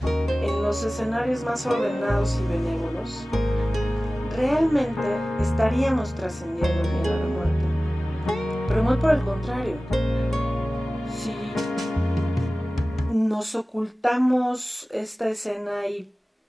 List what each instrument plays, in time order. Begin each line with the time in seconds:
0.03 fingered electric bass D#2, string section C#3 F#3 A#3 D#4, grand piano D#3 C#4 F#4 D#5, nylon-string guitar A#4
0.28 nylon-string guitar C5
0.48 nylon-string guitar C#5
1.67 grand piano C#4 F#4 D#5, nylon-string guitar C5
2.10 fingered electric bass A#1
3.32 fingered electric bass G#1, grand piano G#2 A#3 G#4 C5, string section C3 G#3, nylon-string guitar A#4
3.74 nylon-string guitar G#4
4.97 grand piano A#3 G#4 C5
5.39 fingered electric bass D#2
6.61 fingered electric bass D#2, string section C#3 F#3 A#3 D#4, grand piano D#3 F#3 D#4 C#5, nylon-string guitar C5
6.84 nylon-string guitar A#4
7.04 nylon-string guitar G#4
7.44 fingered electric bass D#2
8.26 grand piano F#3 D#4 F#4, nylon-string guitar A#4
8.68 fingered electric bass A#1
9.10 nylon-string guitar G#4
9.90 fingered electric bass A#1, grand piano A#2 G#3 C#4 A#4, string section C#3 G#3 A#3 F4, nylon-string guitar C5
10.33 nylon-string guitar C#5
11.55 grand piano G#3 C#4 A#4, snare
11.77 snare
11.96 fingered electric bass F2
12.17 high tom
12.37 mid tom
12.78 floor tom
12.98 floor tom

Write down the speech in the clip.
en los escenarios más ordenados y benévolos, realmente estaríamos trascendiendo el miedo a la muerte. Pero muy por el contrario, si nos ocultamos esta escena y